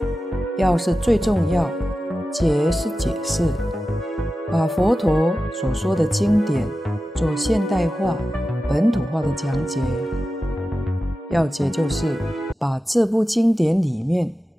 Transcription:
Already playing: C#4 F#4 A#4
0.02 F#1
0.32 F#1 B4
0.61 F#1 C#5
0.91 F#1
1.06 F#1
1.21 F#1 C#5
1.36 F#2
1.50 F#1 C#4 F#4 A#4
1.80 F#1
2.10 F#2 D5
2.40 G#1 E4 G#4 B4 E5
2.69 G#1
2.99 G#1 C#5
3.29 G#1
3.44 G#1
3.58 G#1 B4
3.73 G#2
3.88 G#1 E4 G#4 C#5
4.18 G#1 B4
4.47 G#1 D5
4.77 G#1 E4 G#4 B4
5.07 G#1 C#5
5.37 G#1
5.66 G#1 B4
5.81 G#1
5.96 G#1
6.11 G#2
6.26 G#1 E4 G#4 B4
6.55 G#1
6.85 G#2
7.15 B1 D4 F#4 B4
7.45 B1 D4 F#4 B4
7.74 B1 C#5
8.04 B1
8.19 B1
8.34 B1 D5
8.49 B2
8.63 B1 D5
8.93 B1
9.22 F#1 C#4 F#4 A#4
9.52 F#1 A#4
9.82 F#1 C#4 F#4 A#4
10.12 F#1
10.42 F#1
10.56 F#1
10.71 F#1
10.86 F#2
11.01 F#1
11.31 F#1
11.60 F#2 C#4 F#4 A#4
11.90 G#1 E4 G#4 B4
12.20 G#1 E4 G#4 B4
12.49 G#1

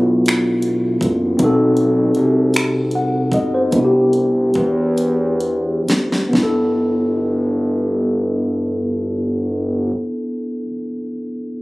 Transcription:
Already playing: B1 B3 D4 E4 F4 F#4
0.26 finger snap, closed hi-hat
0.62 closed hi-hat
1.01 F#1, kick, closed hi-hat
1.37 B1 C4 D#4, kick, closed hi-hat
1.42 F#4 A4
1.77 closed hi-hat
2.15 C2, closed hi-hat
2.54 finger snap, closed hi-hat
2.91 closed hi-hat
2.95 F#5
3.32 G1 D#5, kick, closed hi-hat
3.54 C5
3.71 C2 B3 D4, kick, closed hi-hat
3.76 E4 F#4
3.84 G4
4.13 closed hi-hat
4.54 E2, kick, closed hi-hat
4.98 closed hi-hat
5.41 closed hi-hat
5.88 D2, snare, closed hi-hat
6.12 snare
6.29 B3
6.33 G1 D4, kick, snare
6.38 E4
6.43 A4

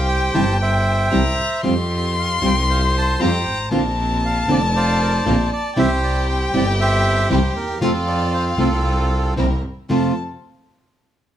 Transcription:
Already playing: C2 G4 C5 G5
0.08 G5
0.34 G1 C3 E3 G3 C4 E4 A5
0.61 C5 E5 G5
1.11 C2 C3 E3 G3 C4 E4 A#5
1.63 F2 F3 G3 C4 F4 G4 C6
2.19 F5
2.42 C2 F3 G3 C4 F4 G4 G5
2.70 C5 F5
2.98 A5
3.20 F2 F3 G3 C4 F4 G4 C5 G5 A#5
3.47 G#1
3.71 A#1 D3 A#3 C4 D4 F4 A#4 A5
4.25 F5
4.48 F1 D3 A#3 C4 D4 F4 A#4 D5
4.76 C5 D5 F5
5.02 A#4
5.25 A#1 D3 A#3 C4 D4 F4 A#4 C5
5.52 D5
5.76 C2 C3 E3 G3 C4 E4 G4 C5 E5 G5
6.04 D5
6.29 C5
6.53 G1 C3 E3 G3 C4 E4 G4 D5
6.81 G4 C5 E5
7.30 C2 C3 E3 G3 C4 E4 G4 C5
7.56 D#2 A#4
7.81 F2 C3 F3 A3 C4 F4 A4 F5
8.07 D5
8.33 C5
8.58 C2 C3 F3 A3 C4 F4 A4
9.36 C2 C3 E3 A#3 C4 E4 A#4
9.89 F2 C3 F3 A3 C4 F4 A4 A5

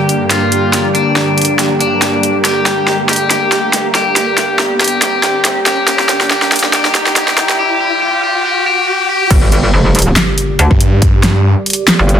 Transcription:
Already playing: G2 D3 A#3 G4 D5 G5 A#5, riser
0.09 closed hi-hat
0.30 F4, snare, closed hi-hat
0.52 closed hi-hat
0.73 snare, closed hi-hat
0.95 D4, closed hi-hat
1.16 snare
1.38 closed hi-hat
1.42 closed hi-hat
1.45 closed hi-hat
1.59 snare, closed hi-hat
1.80 D4, closed hi-hat
2.02 snare, closed hi-hat
2.23 closed hi-hat
2.45 G4, snare, closed hi-hat
2.66 snare, closed hi-hat
2.88 snare
3.09 G4, snare, closed hi-hat
3.13 closed hi-hat
3.16 closed hi-hat
3.30 G4, snare, closed hi-hat
3.52 snare, closed hi-hat
3.73 snare, closed hi-hat
3.95 G4, snare, closed hi-hat
4.16 G4, snare, closed hi-hat
4.38 snare, closed hi-hat
4.59 snare
4.80 G4, snare, closed hi-hat
4.84 closed hi-hat
4.88 closed hi-hat
5.02 G4, snare, closed hi-hat
5.23 snare, closed hi-hat
5.45 snare, closed hi-hat
5.66 G4, snare, closed hi-hat
5.88 G4, snare, closed hi-hat
5.99 snare
6.09 snare, closed hi-hat
6.21 snare
6.30 G4, snare
6.42 snare
6.52 snare, closed hi-hat
6.56 closed hi-hat
6.59 closed hi-hat
6.64 snare
6.73 G4, snare, closed hi-hat
6.85 snare
6.95 snare, closed hi-hat
7.06 snare
7.16 G4, snare, closed hi-hat
7.28 snare
7.38 snare, closed hi-hat
7.49 snare
7.59 G4
7.80 G4
8.02 G4
8.23 G4
8.45 G4
8.66 G4
8.88 G4
9.09 G4
9.30 G1 G3 G4 A#4 D5, kick, closed hi-hat, crash, impact
9.52 closed hi-hat
9.73 F1
9.95 closed hi-hat
9.99 closed hi-hat
10.02 closed hi-hat
10.16 snare, clap, closed hi-hat
10.38 closed hi-hat
10.59 D2, closed hi-hat
10.71 G2, kick
10.80 closed hi-hat
11.02 kick, closed hi-hat
11.23 snare, closed hi-hat
11.66 closed hi-hat
11.70 closed hi-hat
11.73 closed hi-hat
11.88 snare, clap, closed hi-hat
11.99 G1
12.09 closed hi-hat

